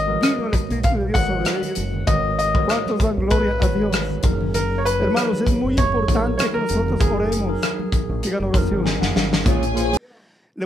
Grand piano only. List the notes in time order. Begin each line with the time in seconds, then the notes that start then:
Already playing: D#5
0.84 F5
1.14 F#5
2.07 D#5
2.39 D#5
3.31 B4
4.55 A#4
4.78 C#5
4.85 B4
5.78 C#5
6.38 C#5
6.54 A#4
7.00 G#4